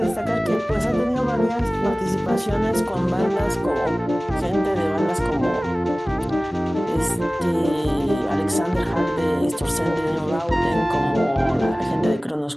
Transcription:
0.01 F3 A3 F5, snare
0.07 G5
0.15 F5
0.23 A1 E5, snare
0.45 F3 A3 D5, snare
0.58 snare
0.69 D2 E5, kick
0.81 snare
0.91 F3 A3 D5, snare
1.10 D5
1.14 D2 C5, snare
1.27 snare
1.36 F3 A3 A#4
1.49 snare
1.59 G1 A4, kick
1.72 snare
1.81 G3 A#3, snare
2.04 G1, snare
2.16 snare
2.26 G3 A#3 G4, snare
2.38 snare
2.49 F1 A4, kick
2.61 snare
2.72 F3 A3 A#4, snare
2.84 snare
2.94 C2 C5, snare
3.06 snare
3.17 F3 A3, snare
3.22 E4 F4 G4 A4
3.29 snare
3.34 F4 A4
3.39 A#1, kick
3.44 F4 A#4
3.52 G4 A#4, snare
3.61 F3 D4 C5
3.67 A4
3.75 snare
3.84 A#1 A#4, snare
3.89 F4
3.98 F4 A4
4.07 F3 D4 F4 A4, snare
4.19 snare
4.29 C2 D#4 G4, kick
4.41 F4 A4, snare
4.52 G3 D#4 G4, snare
4.64 snare
4.74 G2 D#4 G4, snare
4.96 G3 D#4 F4 A4, snare
5.07 snare
5.18 A#1 F4 A#4, kick
5.30 G4 A#4, snare
5.40 F3 D4 A4 C5, snare
5.52 snare
5.63 F2 F4 A#4, snare
5.75 F4 A4
5.84 F3 D4 A4, snare
5.89 F4
5.97 snare
6.07 C2 D#4 G4, kick
6.19 F4 A4, snare
6.29 G3 D#4 G4, snare
6.42 snare
6.51 F2 D#4 G4, snare
6.65 snare
6.72 G3 D#4 F4 A4, snare
6.86 snare
6.95 A#1 F4 A#4, kick
7.08 G4 A#4, snare
7.17 F3 D4 A4 C5, snare
7.32 snare
7.39 F2 F4 A#4, snare
7.53 F4 A4
7.61 F3 D4 F4, snare
7.66 A4
7.76 snare
7.83 C2 D#4 G4, kick
7.98 F4 A4, snare
8.07 G3 D#4 G4, snare
8.20 snare
8.29 G2 D#4 G4, snare
8.51 G3 D#4 F4 A4, snare
8.63 snare
8.72 A#1 F4 A#4, kick
8.84 G4 A#4, snare
8.95 F3 D4 A4 C5, snare
9.05 snare
9.16 F2 F4 A#4, snare
9.39 F3 D4
9.50 A4 C5, snare
9.61 A#1 F4 A#4, kick
9.72 snare
9.84 F3 D4, snare
9.94 snare
10.05 G1, snare
10.15 snare
10.26 F3 D4, snare
10.38 snare
10.49 F1 F4 A#5, kick
10.60 snare
10.70 F3 A3 A5, snare
10.75 F4
10.91 C2, snare
11.14 F3 A3 D4 F5, snare
11.36 F1 C4 F5 G5, kick
11.42 D4 E4 G5
11.47 F5, snare
11.51 D4
11.58 F3 A3 E4 G5, snare
11.70 F4 A5
11.80 C2, snare
12.02 F3 A3, snare

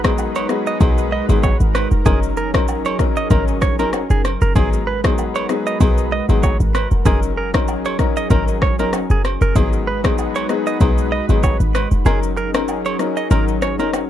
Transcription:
Already playing: G#1 G#3 D#4 F#4 A#4 B4
0.04 F#3 B3 D#4 G#4, kick, cross-stick, high agogo, shaker
0.18 low woodblock, shaker
0.35 C#5, high agogo, shaker
0.49 F#3 B3 D#4 G#4, cross-stick, shaker
0.67 D#5, shaker
0.80 B1 F#3 B3 D#4 G#4, kick, high agogo, shaker
0.98 shaker
1.12 D#5
1.29 G#1 F#3 B3 D#4 G#4, high agogo, shaker
1.43 C#5, kick, low woodblock, shaker
1.60 G#1, shaker
1.75 B4, cross-stick, high agogo, shaker
1.91 F1, shaker
2.05 F#1 F#3 C#4 D#4 G#4 A#4, kick, high agogo, shaker
2.23 shaker
2.37 A#4, shaker
2.54 F#3 C#4 D#4 A#4, kick, cross-stick, high agogo, shaker
2.68 low woodblock, shaker
2.85 C#5, high agogo, shaker
2.99 F#3 C#4 D#4 A#4, kick, cross-stick, shaker
3.17 D#5, shaker
3.30 G#1 F#3 C#4 D#4 A#4, kick, high agogo, shaker
3.48 shaker
3.61 C#5, kick, cross-stick, shaker
3.79 F#1 F#3 C#4 D#4 A#4, high agogo, shaker
3.93 cross-stick, low woodblock, shaker
4.10 F#1 G#4, shaker
4.25 cross-stick, high agogo, shaker
4.41 F#1 A#4, shaker
4.55 G#1 F#3 G#3 B3 D#4 F#4 G#4 B4, kick, high agogo, shaker
4.73 shaker
4.87 B4
5.04 F#3 B3 D#4 G#4, kick, cross-stick, high agogo, shaker
5.18 low woodblock, shaker
5.35 C#5, high agogo, shaker
5.49 F#3 B3 D#4 G#4, cross-stick, shaker
5.67 D#5, shaker
5.80 B1 F#3 B3 D#4 G#4, kick, high agogo, shaker
5.98 shaker
6.12 D#5
6.29 G#1 F#3 B3 D#4 G#4, high agogo, shaker
6.43 C#5, kick, low woodblock, shaker
6.60 G#1, shaker
6.75 B4, cross-stick, high agogo, shaker
6.91 F1, shaker
7.05 F#1 F#3 C#4 D#4 G#4 A#4, kick, high agogo, shaker
7.23 shaker
7.37 A#4
7.54 F#3 C#4 D#4 A#4, kick, cross-stick, high agogo, shaker
7.68 low woodblock, shaker
7.85 C#5, high agogo, shaker
7.99 F#3 C#4 D#4 A#4, kick, cross-stick, shaker
8.17 D#5, shaker
8.30 G#1 F#3 C#4 D#4 A#4, kick, high agogo, shaker
8.48 shaker
8.62 C#5, kick, cross-stick
8.79 F#1 F#3 C#4 D#4 A#4, high agogo, shaker
8.93 cross-stick, low woodblock, shaker
9.10 F#1 G#4, shaker
9.25 cross-stick, high agogo, shaker
9.41 F#1 A#4, shaker
9.55 G#1 F#3 G#3 B3 D#4 F#4 G#4 B4, kick, high agogo, shaker
9.73 shaker
9.87 B4
10.04 F#3 B3 D#4 G#4, kick, cross-stick, high agogo, shaker
10.18 low woodblock, shaker
10.35 C#5, high agogo, shaker
10.49 F#3 B3 D#4 G#4, cross-stick, shaker
10.67 D#5, shaker
10.80 B1 F#3 B3 D#4 G#4, kick, high agogo, shaker
10.98 shaker
11.12 D#5
11.29 G#1 F#3 B3 D#4 G#4, high agogo, shaker
11.43 C#5, kick, low woodblock, shaker
11.60 G#1, shaker
11.75 B4, cross-stick, high agogo, shaker
11.91 F1, shaker
12.05 F#1 F#3 C#4 D#4 G#4 A#4, high agogo, shaker
12.23 shaker
12.37 A#4, shaker
12.54 F#3 C#4 D#4 A#4, cross-stick, high agogo, shaker
12.68 low woodblock, shaker
12.85 C#5, high agogo, shaker
12.99 F#3 C#4 D#4 A#4, cross-stick, shaker
13.17 D#5, shaker
13.30 G#1 F#3 C#4 D#4 A#4, high agogo, shaker
13.48 shaker
13.62 C#5, cross-stick, shaker
13.79 F#1 F#3 C#4 D#4 A#4, high agogo, shaker
13.93 cross-stick, low woodblock, shaker

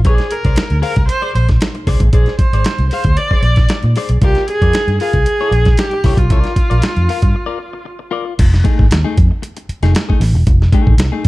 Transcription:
0.05 A#1 G#4 C5 D5, kick, closed hi-hat
0.18 snare, closed hi-hat
0.31 A#4, muted clean electric guitar stroke, closed hi-hat
0.45 C2 G#4 C5 D5, kick, closed hi-hat
0.56 muted fingered electric bass stroke, muted clean electric guitar stroke, snare, closed hi-hat
0.70 D2, closed hi-hat
0.82 G#4 A#4 C5 F5, open hi-hat
0.96 C2, muted clean electric guitar stroke, kick, closed hi-hat
1.08 C5, muted clean electric guitar stroke, closed hi-hat
1.22 G#4 C5 D5
1.35 A#1 C5, muted clean electric guitar stroke, closed hi-hat
1.49 muted clean electric guitar stroke, kick, snare, closed hi-hat
1.61 muted clean electric guitar stroke, snare, closed hi-hat
1.75 muted clean electric guitar stroke, closed hi-hat
1.87 C2 G#4 C5 D5, kick, snare, open hi-hat
2.00 A1, muted clean electric guitar stroke, kick, closed hi-hat
2.13 A#1 G#4 C5 D5, kick, closed hi-hat
2.26 snare, closed hi-hat
2.39 C5, muted clean electric guitar stroke, kick, closed hi-hat
2.53 G#1 G#4 C5 D5, closed hi-hat
2.64 snare, closed hi-hat
2.79 C2, closed hi-hat
2.90 G#4 C5 F5, open hi-hat
3.04 D2, muted clean electric guitar stroke, kick, closed hi-hat
3.17 D5, muted clean electric guitar stroke, closed hi-hat
3.31 G#4 C5 D5, kick
3.42 A#1 D5, muted clean electric guitar stroke, closed hi-hat
3.56 muted clean electric guitar stroke, kick, snare, closed hi-hat
3.69 muted clean electric guitar stroke, snare, closed hi-hat
3.83 A#2, muted clean electric guitar stroke, closed hi-hat
3.96 G#4 C5 D5, snare, open hi-hat
4.09 B1, muted clean electric guitar stroke, closed hi-hat
4.22 C2 F4 G4 A#4 D5, kick, closed hi-hat
4.35 snare, closed hi-hat
4.48 G#4, muted clean electric guitar stroke, closed hi-hat
4.62 F2 F4 A#4 D5, kick, closed hi-hat
4.73 muted fingered electric bass stroke, snare, closed hi-hat
4.87 G2, closed hi-hat
5.00 F4 G#4 A#4 F5, open hi-hat
5.13 C2, muted clean electric guitar stroke, kick, closed hi-hat
5.26 muted clean electric guitar stroke, closed hi-hat
5.41 F4 A#4 D5
5.51 A#1, muted clean electric guitar stroke, closed hi-hat
5.65 muted clean electric guitar stroke, kick, snare, closed hi-hat
5.77 G4, muted clean electric guitar stroke, snare, closed hi-hat
5.91 muted clean electric guitar stroke, closed hi-hat
6.04 C2 F4 A#4 D5, kick, snare, open hi-hat
6.17 B1 F4, muted clean electric guitar stroke, kick, closed hi-hat
6.30 C2 F4 A#4 D5, kick, closed hi-hat
6.44 snare, closed hi-hat
6.56 muted clean electric guitar stroke, kick, closed hi-hat
6.70 A#1 F4 A#4 D5, closed hi-hat
6.82 snare, closed hi-hat
6.96 F2, closed hi-hat
7.09 F4 A#4 F5, open hi-hat
7.22 G2, muted clean electric guitar stroke, kick, closed hi-hat
7.35 muted clean electric guitar stroke
7.46 F4 A#4 D5
7.59 muted clean electric guitar stroke
7.73 muted clean electric guitar stroke
7.85 muted clean electric guitar stroke
7.99 muted clean electric guitar stroke
8.11 F4 A#4 D5
8.26 muted clean electric guitar stroke
8.39 F1, kick, closed hi-hat, crash
8.54 snare
8.64 A3 D#4 G#4, kick, closed hi-hat
8.79 G#1, kick
8.91 D#2, muted clean electric guitar stroke, snare, closed hi-hat
9.04 A3 D#4 G#4
9.17 F2, muted clean electric guitar stroke, kick, closed hi-hat
9.31 muted clean electric guitar stroke
9.42 muted clean electric guitar stroke, closed hi-hat
9.57 muted clean electric guitar stroke, closed hi-hat
9.69 muted fingered electric bass stroke, closed hi-hat
9.82 F1 A3 D#4 G#4, snare, closed hi-hat
9.95 muted clean electric guitar stroke, snare, closed hi-hat
10.09 A3 D#4 G#4, kick
10.20 A1, muted clean electric guitar stroke, snare, open hi-hat
10.34 E1, muted clean electric guitar stroke
10.47 F1, kick, closed hi-hat
10.62 snare
10.72 A3 D#4 G#4, kick, closed hi-hat
10.87 A1, kick
10.97 C2, muted clean electric guitar stroke, snare, closed hi-hat
11.12 A3 D#4 G#4
11.25 muted clean electric guitar stroke, closed hi-hat

